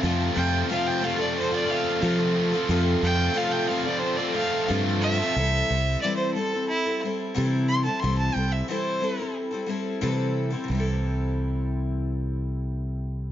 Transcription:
<<
  \new Staff \with { instrumentName = "Fiddle" } { \time 4/4 \key c \major \tempo 4 = 90 r8 g''8 f''16 g''16 f''16 d''16 c''16 d''16 f''8 r4 | r8 g''8 f''16 g''16 f''16 d''16 c''16 d''16 f''8 r8 e''8~ | e''4 d''16 c''16 a'8 e'8 r4 c'''16 a''16 | c'''16 a''16 g''16 e''16 c''4 r2 |
r1 | }
  \new Staff \with { instrumentName = "Twelve-string acoustic guitar" } { \time 4/4 \key c \major <f a c' f' a'>8 <a c' f' a'>8 <f a c' f' a'>8 <a c' f' a'>16 <c' f' a'>8 <c' f' a'>16 <a c' f' a'>8 <f a c' f' a'>8. <c' f' a'>16 | <f a c' f' a'>8 <a c' f' a'>8 <f a c' f' a'>8 <a c' f' a'>16 <c' f' a'>8 <c' f' a'>16 <a c' f' a'>8 <f a c' f' a'>8. <c' f' a'>16 | <c e g c' e' a'>8 <g c' e' a'>8 <c e g c' e' a'>8 <g c' e' a'>16 <g c' e' a'>8 <g c' e' a'>16 <g c' e' a'>8 <c e g c' e' a'>8. <g c' e' a'>16 | <c e g c' e' a'>8 <g c' e' a'>8 <c e g c' e' a'>8 <g c' e' a'>16 <g c' e' a'>8 <g c' e' a'>16 <g c' e' a'>8 <c e g c' e' a'>8. <g c' e' a'>16 |
<c e g c' e' a'>1 | }
  \new Staff \with { instrumentName = "Overdriven electric guitar" } { \time 4/4 \key c \major <f, c f a c' f'>8 <f a c' f'>16 <f a c' f'>16 <f, c f a c' f'>8 <f a c' f'>16 <f a c' f'>8 <f a c' f'>16 <f a c' f'>8 <f, c f a c' f'>16 <f a c' f'>16 <f a c' f'>16 <f a c' f'>16 | <f, c f a c' f'>8 <f a c' f'>16 <f a c' f'>16 <f, c f a c' f'>8 <f a c' f'>16 <f a c' f'>8 <f a c' f'>16 <f a c' f'>8 <f, c f a c' f'>16 <f a c' f'>16 <f a c' f'>16 <f a c' f'>16 | r1 | r1 |
r1 | }
  \new Staff \with { instrumentName = "Fingered electric bass" } { \clef bass \time 4/4 \key c \major f,8 f,8 r2 f4 | f,8 f,8 r2 g,4 | c,8 c,8 r2 c4 | c,8 c,8 r2 c4 |
c,1 | }
>>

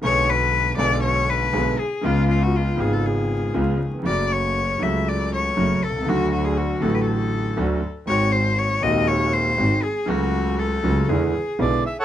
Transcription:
<<
  \new Staff \with { instrumentName = "Bandoneon" } { \time 4/4 \key fis \minor \tempo 4 = 120 r1 | r1 | r1 | r1 |
r1 | r2. d''8 e''16 <a' cis'' fis''>16 | }
  \new Staff \with { instrumentName = "Cello" } { \time 4/4 \key fis \minor cis''8 b'4 d''8 cis''8 b'4 gis'8 | eis'8 eis'16 fis'16 eis'8 gis'16 a'16 gis'4. r8 | d''8 cis''4 e''8 d''8 cis''4 a'8 | fis'8 fis'16 gis'16 fis'8 a'16 b'16 a'4. r8 |
cis''8 bis'8 cis''8 dis''8 cis''8 bis'4 gis'8 | fis'4 a'4 gis'4. r8 | }
  \new Staff \with { instrumentName = "Grand piano" } { \clef bass \time 4/4 \key fis \minor <b,, b, d gis b gis'>4. <b,, b, d gis b gis'>4. <b,, b, d gis b gis'>8 r8 | <cis, cis gis b eis'>4. <gis,, gis, cis gis b eis'>4. <cis, cis gis b eis'>8 r32 dis,32 e,32 eis,32 | <fis, cis fis a fis'>4. <cis, cis fis a fis'>4. <fis, cis fis a fis'>8 r32 b,,32 bis,,32 cis,32 | <d, d fis a fis'>4. <a,, a, d fis a fis'>4. <d, d fis a fis'>8 r8 |
<gis,, gis, dis gis bis fis'>4. <dis,, dis, dis gis bis fis'>4. <gis,, gis, dis gis bis fis'>8 r8 | <cis, cis fis a fis'>4. <cis, cis fis a fis'>8 <e, d e gis b e'>8 r8 <b,, b, d gis b e'>8 r8 | }
  \new Staff \with { instrumentName = "Double bass" } { \clef bass \time 4/4 \key fis \minor b,,4. b,,4. b,,8 r8 | cis,4. gis,,4. cis,8 r8 | fis,,4. cis,4. fis,,8 bis,,8 | d,4. a,,4. d,8 r8 |
gis,,4. dis,4. gis,,8 r8 | cis,4. cis,8 e,8 r8 b,,8 r8 | }
>>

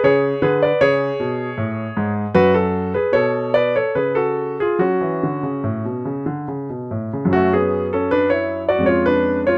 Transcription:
<<
  \new Staff \with { instrumentName = "Grand piano" } { \time 3/4 \key fis \minor \tempo 4 = 76 <gis' cis''>8 <gis' b'>16 <b' d''>16 <gis' cis''>2 | <fis' b'>16 <fis' a'>8 <gis' b'>16 <a' cis''>8 <b' d''>16 <a' cis''>16 <gis' b'>16 <fis' a'>8 <eis' gis'>16 | <cis' fis'>2 r4 | <a fis'>16 <b gis'>8 <cis' a'>16 <d' b'>16 <e' cis''>8 <fis' d''>16 <eis' cis''>16 <d' b'>8 <eis' cis''>16 | }
  \new Staff \with { instrumentName = "Grand piano" } { \clef bass \time 3/4 \key fis \minor cis8 d8 cis8 b,8 a,8 gis,8 | fis,4 b,4 cis4 | fis16 e16 d16 cis16 a,16 b,16 cis16 d16 cis16 b,16 a,16 cis16 | <fis, fis cis'>2 <eis, gis cis'>4 | }
>>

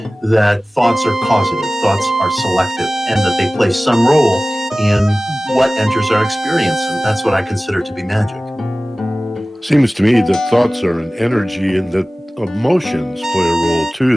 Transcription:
<<
  \new Staff \with { instrumentName = "Harmonica" } { \time 12/8 \key g \dorian \tempo 4. = 52 r4 c'''4 bes''8 c'''8 bes''8 g''8 g''8 r8 bes''4 | ees''8 g''8 bes''8 c'''8 g''2 r2 | r1 r4 bes''4 | }
  \new Staff \with { instrumentName = "Steel-string acoustic guitar" } { \time 12/8 \key g \dorian << { r4 c'8 bes4 c'4. c'8 bes4 c'8 | r4 c'4. c'4. c'2 | r4 b16 d'16 b4 d'4. d'8 b4 d'8 | } \\ { c4 r8 c4 r8 c4 r8 c4 r8 | c4 r8 c4 r8 c4 r8 c8 bes,8 a,8 | g,4 r8 g,4 r8 g,4 r8 g,4 r8 | } >> }
>>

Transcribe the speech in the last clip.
that thoughts are causative, thoughts are selective, and that they play some role in what enters our experience. And that's what I consider to be magic. Seems to me that thoughts are an energy and that emotions play a role too.